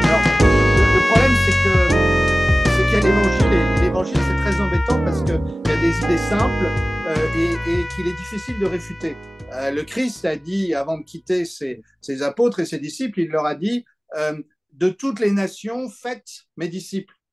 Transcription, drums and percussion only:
0.02 snare loud
0.02 open hi-hat medium
0.23 snare loud
0.23 closed hi-hat medium
0.40 kick loud
0.40 closed hi-hat medium
0.40 crash medium
0.76 kick medium
0.76 closed hi-hat medium
1.15 snare loud
1.15 closed hi-hat medium
1.52 closed hi-hat medium
1.74 kick medium
1.90 closed hi-hat medium
2.28 closed hi-hat medium
2.49 kick medium
2.65 snare loud
2.65 closed hi-hat medium
3.02 closed hi-hat medium
3.24 closed hi-hat soft
3.40 kick loud
3.40 closed hi-hat loud
3.77 kick medium
3.77 closed hi-hat medium
4.15 snare loud
4.15 closed hi-hat medium
4.52 closed hi-hat medium
4.74 kick medium
4.90 closed hi-hat loud
5.26 kick medium
5.26 closed hi-hat medium
5.65 snare loud
5.65 closed hi-hat medium
6.01 closed hi-hat medium
6.23 closed hi-hat soft
6.39 kick loud
6.39 closed hi-hat medium
6.76 kick medium
6.76 closed hi-hat medium
7.15 snare loud
7.15 closed hi-hat medium
7.52 closed hi-hat medium
7.74 kick medium
7.90 closed hi-hat loud
8.28 closed hi-hat medium
8.49 kick medium
8.65 snare loud
8.65 closed hi-hat medium
9.01 closed hi-hat medium
9.23 closed hi-hat soft
9.39 kick loud
9.39 closed hi-hat medium
9.77 kick medium
9.77 closed hi-hat medium
10.15 snare medium
10.15 closed hi-hat medium
10.51 closed hi-hat medium
10.74 kick medium
10.90 kick medium
10.90 snare soft
10.90 closed hi-hat medium
11.11 closed hi-hat soft
11.27 kick medium
11.27 closed hi-hat medium
11.65 snare medium
11.65 closed hi-hat medium
12.02 open hi-hat soft
12.23 closed hi-hat soft

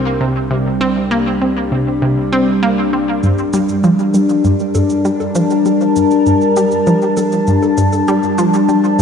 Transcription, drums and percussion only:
3.23 cabasa soft
3.38 cabasa soft
3.53 cabasa medium
3.69 cabasa soft
3.84 cabasa soft
3.99 cabasa soft
4.14 cabasa medium
4.29 cabasa soft
4.44 cabasa soft
4.60 cabasa soft
4.75 low bongo medium
4.75 cabasa medium
4.90 cabasa soft
5.05 cabasa soft
5.20 low bongo medium
5.20 cabasa soft
5.35 cabasa medium
5.50 cabasa medium
5.65 cabasa soft
5.81 cabasa soft
5.96 cabasa medium
6.11 cabasa medium
6.26 cabasa medium
6.41 cabasa soft
6.56 cabasa medium
6.71 cabasa medium
6.87 cabasa medium
7.02 cabasa soft
7.17 low bongo medium
7.17 cabasa loud
7.32 cabasa medium
7.47 cabasa soft
7.62 low bongo medium
7.62 cabasa soft
7.77 cabasa medium
7.93 low bongo medium
7.93 cabasa medium
8.08 cabasa medium
8.23 cabasa soft
8.38 cabasa medium
8.54 cabasa medium
8.69 cabasa medium
8.84 cabasa soft

